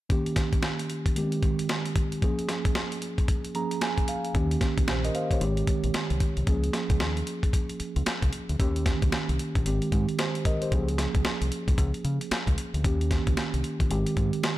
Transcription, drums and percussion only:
0.10 kick, closed hi-hat
0.26 closed hi-hat
0.36 kick, snare, closed hi-hat
0.53 kick, closed hi-hat
0.62 snare, closed hi-hat
0.79 closed hi-hat
0.90 closed hi-hat
1.06 kick, closed hi-hat
1.16 closed hi-hat
1.32 closed hi-hat
1.43 kick, closed hi-hat
1.59 closed hi-hat
1.69 snare, closed hi-hat
1.86 closed hi-hat
1.96 kick, closed hi-hat
2.12 closed hi-hat
2.22 kick, closed hi-hat
2.39 closed hi-hat
2.49 snare, closed hi-hat
2.65 kick, closed hi-hat
2.75 snare, closed hi-hat
2.92 closed hi-hat
3.02 closed hi-hat
3.18 kick, closed hi-hat
3.28 kick, closed hi-hat
3.45 closed hi-hat
3.55 closed hi-hat
3.71 closed hi-hat
3.81 snare, closed hi-hat
3.98 kick, closed hi-hat
4.08 closed hi-hat
4.25 closed hi-hat
4.35 kick, closed hi-hat
4.51 closed hi-hat
4.61 kick, snare, closed hi-hat
4.78 kick, closed hi-hat
4.88 snare, closed hi-hat
5.05 closed hi-hat
5.15 closed hi-hat
5.31 kick, closed hi-hat
5.41 closed hi-hat
5.57 closed hi-hat
5.67 kick, closed hi-hat
5.84 closed hi-hat
5.94 snare, closed hi-hat
6.10 closed hi-hat
6.20 kick, closed hi-hat
6.37 closed hi-hat
6.47 kick, closed hi-hat
6.64 closed hi-hat
6.73 snare, closed hi-hat
6.90 kick, closed hi-hat
7.00 snare, closed hi-hat
7.17 closed hi-hat
7.27 closed hi-hat
7.43 kick, closed hi-hat
7.53 kick, closed hi-hat
7.69 closed hi-hat
7.80 closed hi-hat
7.96 closed hi-hat
8.06 snare, closed hi-hat
8.22 kick, closed hi-hat
8.33 closed hi-hat
8.49 closed hi-hat
8.60 kick, closed hi-hat
8.76 closed hi-hat
8.86 kick, snare, closed hi-hat
9.02 kick, closed hi-hat
9.12 snare, closed hi-hat
9.29 closed hi-hat
9.39 closed hi-hat
9.55 kick, closed hi-hat
9.66 closed hi-hat
9.82 closed hi-hat
9.92 kick, closed hi-hat
10.09 closed hi-hat
10.19 snare, closed hi-hat
10.35 closed hi-hat
10.45 kick, closed hi-hat
10.62 closed hi-hat
10.72 kick, closed hi-hat
10.88 closed hi-hat
10.98 snare, closed hi-hat
11.15 kick, closed hi-hat
11.25 snare, closed hi-hat
11.42 closed hi-hat
11.52 closed hi-hat
11.68 kick, closed hi-hat
11.78 kick, closed hi-hat
11.94 closed hi-hat
12.05 closed hi-hat
12.21 closed hi-hat
12.31 snare, closed hi-hat
12.47 kick, closed hi-hat
12.58 closed hi-hat
12.74 closed hi-hat
12.84 kick, closed hi-hat
13.01 closed hi-hat
13.11 kick, snare, closed hi-hat
13.27 kick, closed hi-hat
13.37 snare, closed hi-hat
13.54 closed hi-hat
13.64 closed hi-hat
13.80 kick, closed hi-hat
13.91 closed hi-hat
14.06 closed hi-hat
14.17 kick, closed hi-hat
14.33 closed hi-hat
14.43 snare, closed hi-hat

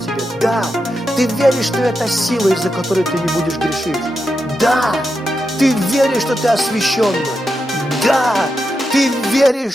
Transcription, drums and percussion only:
0.19 open hi-hat
0.30 closed hi-hat
0.41 closed hi-hat
0.63 open hi-hat
0.74 closed hi-hat
0.85 closed hi-hat
1.07 open hi-hat
1.18 closed hi-hat
1.29 closed hi-hat
1.40 closed hi-hat
1.51 open hi-hat
1.62 closed hi-hat
1.74 closed hi-hat
1.96 open hi-hat
2.07 closed hi-hat
2.18 closed hi-hat
2.40 open hi-hat
2.51 closed hi-hat
2.62 closed hi-hat
2.84 open hi-hat
2.95 closed hi-hat
3.06 closed hi-hat
3.17 closed hi-hat
3.28 open hi-hat
3.39 closed hi-hat
3.50 closed hi-hat
3.72 open hi-hat
3.83 closed hi-hat
3.94 closed hi-hat
4.16 open hi-hat
4.27 closed hi-hat
4.38 closed hi-hat
4.60 open hi-hat
4.71 closed hi-hat
4.82 closed hi-hat
4.93 closed hi-hat
5.04 open hi-hat
5.15 closed hi-hat
5.26 closed hi-hat
5.49 open hi-hat
5.60 closed hi-hat
5.71 closed hi-hat
5.82 closed hi-hat
5.93 open hi-hat
6.04 closed hi-hat
6.15 closed hi-hat
6.37 open hi-hat
6.48 closed hi-hat
6.59 snare, closed hi-hat
6.70 closed hi-hat
6.81 open hi-hat
6.92 closed hi-hat
7.03 snare, closed hi-hat
7.25 open hi-hat
7.36 closed hi-hat
7.47 snare, closed hi-hat
7.69 open hi-hat
7.80 closed hi-hat
7.91 snare, closed hi-hat
8.13 open hi-hat
8.24 closed hi-hat
8.35 snare, closed hi-hat
8.46 closed hi-hat
8.57 open hi-hat
8.68 closed hi-hat
8.79 snare, closed hi-hat
9.01 open hi-hat
9.13 closed hi-hat
9.23 snare, closed hi-hat

